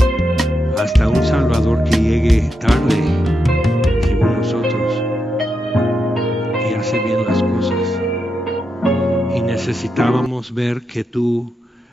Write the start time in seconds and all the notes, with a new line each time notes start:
Already playing: C3 G3 A#3 C4 F4
0.00 C5, kick, closed hi-hat
0.19 F2
0.38 D#2, cross-stick, closed hi-hat
0.77 D#5, closed hi-hat
0.95 D2, kick
1.13 D#2 D3 G3 A#3 F4, closed hi-hat
1.54 closed hi-hat
1.92 cross-stick, closed hi-hat
2.30 kick, closed hi-hat
2.51 cross-stick
2.67 D3 G3 A#3 D#4 G4 C5, kick, snare
2.87 D#3 D4 A#4, snare
3.07 F2 A#3 G4, high tom
3.26 D#2 F4, high tom
3.45 C5, mid tom
3.64 A#2, mid tom
3.84 G#1 A#4, floor tom
4.03 floor tom
4.21 A#2 C3 G#3 C4 D#4 F4
4.64 C5
5.40 D#5
5.74 A#2 G#3 C4 D#4 F4
6.16 A#4
6.54 C5
6.93 C5
7.28 F#2 G#3 A#3 C4 F4 G#4
7.71 A#4
8.47 A#4
8.82 F#2 C3 A#3 F4 G#4 C#5
9.97 D#2 C3 D#3 G3 A#3 C4 F4 F#4
10.06 G4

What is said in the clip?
hasta un Salvador que llegue tarde según nosotros y hace bien las cosas. Y necesitábamos ver que tú